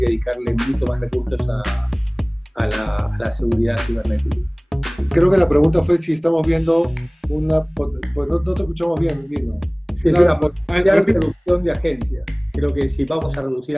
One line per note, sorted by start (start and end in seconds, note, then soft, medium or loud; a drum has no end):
0.00 0.22 B1 loud
0.07 kick loud
0.07 closed hi-hat medium
0.33 closed hi-hat medium
0.47 0.57 B2 loud
0.47 kick medium
0.47 closed hi-hat medium
0.60 snare medium
0.60 clap loud
0.60 closed hi-hat loud
0.74 0.84 B1 loud
0.86 1.08 B2 medium
0.86 kick loud
0.86 closed hi-hat medium
1.13 kick medium
1.13 closed hi-hat loud
1.27 1.37 B1 loud
1.39 1.61 B2 loud
1.39 kick loud
1.39 closed hi-hat medium
1.66 1.94 B1 loud
1.66 snare medium
1.66 clap loud
1.66 closed hi-hat loud
1.93 2.35 G#1 loud
1.93 kick medium
1.93 open hi-hat medium
2.07 closed hi-hat soft
2.19 kick loud
2.19 closed hi-hat medium
2.46 closed hi-hat medium
2.60 2.70 G#2 loud
2.60 kick loud
2.60 closed hi-hat soft
2.72 snare medium
2.72 clap loud
2.72 closed hi-hat loud
2.86 3.01 G#1 loud
2.99 3.20 G#2 loud
2.99 kick loud
2.99 closed hi-hat medium
3.25 kick medium
3.25 closed hi-hat loud
3.39 3.49 G#1 loud
3.52 3.80 G#2 loud
3.52 kick loud
3.52 closed hi-hat medium
3.78 4.00 G#1 loud
3.78 snare medium
3.78 clap loud
3.78 closed hi-hat loud
4.05 4.47 C#2 loud
4.05 open hi-hat medium
4.19 closed hi-hat medium
4.32 kick loud
4.32 closed hi-hat medium
4.58 closed hi-hat medium
4.72 4.82 C#3 loud
4.72 kick loud
4.72 closed hi-hat soft
4.85 snare medium
4.85 clap loud
4.85 closed hi-hat loud
4.99 5.09 C#2 loud
5.11 5.32 C#3 loud
5.11 kick loud
5.11 closed hi-hat medium
5.38 5.49 D#2 loud
5.38 kick medium
5.38 closed hi-hat loud
5.52 5.62 C#2 medium
5.64 kick loud
5.64 closed hi-hat medium
5.78 5.88 F2 medium
6.44 6.65 B1 loud
6.44 kick loud
6.44 crash medium
6.84 7.06 B2 loud
6.84 kick medium
6.97 finger snap loud
7.24 7.56 B1 medium
7.24 kick medium
7.50 kick medium
7.77 7.98 C#2 medium
7.77 kick medium
8.03 8.24 B1 medium
8.03 finger snap loud
8.30 8.72 C#2 medium
8.56 kick loud
8.56 closed hi-hat medium
8.83 closed hi-hat medium
8.97 9.18 C#3 medium
8.97 kick medium
8.97 closed hi-hat soft
9.09 finger snap loud
9.09 closed hi-hat medium
9.36 9.68 D#2 medium
9.36 kick medium
9.36 closed hi-hat medium
9.62 kick medium
9.62 closed hi-hat medium
9.89 10.10 C#2 medium
9.89 kick loud
9.89 closed hi-hat medium
10.15 10.37 D#2 medium
10.15 finger snap loud
10.15 closed hi-hat medium
10.42 10.63 A1 medium
10.42 kick medium
10.42 closed hi-hat medium
10.56 closed hi-hat soft
10.69 10.90 G#1 loud
10.69 kick loud
10.69 closed hi-hat medium
10.95 closed hi-hat medium
11.09 11.30 G#2 loud
11.09 kick medium
11.09 closed hi-hat soft
11.22 finger snap loud
11.22 closed hi-hat medium
11.48 11.81 G#1 medium
11.48 kick loud
11.48 closed hi-hat medium
11.75 kick medium
11.75 closed hi-hat medium
12.01 12.23 A#1 medium
12.01 kick loud
12.01 closed hi-hat medium
12.28 12.49 G#1 medium
12.28 finger snap loud
12.28 closed hi-hat medium
12.54 12.76 D2 medium
12.54 closed hi-hat medium
12.69 closed hi-hat soft
12.81 13.02 C#2 loud
12.81 kick loud
12.81 closed hi-hat medium
13.07 closed hi-hat medium
13.22 13.42 C#3 medium
13.22 kick medium
13.22 closed hi-hat soft
13.34 finger snap loud
13.34 closed hi-hat medium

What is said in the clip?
dedicarle mucho más recursos a, la, seguridad cibernética. Creo que la pregunta fue si estamos viendo una... Pues no, te escuchamos bien, Lino. Es una potencial reducción de agencias. Creo que si vamos a reducir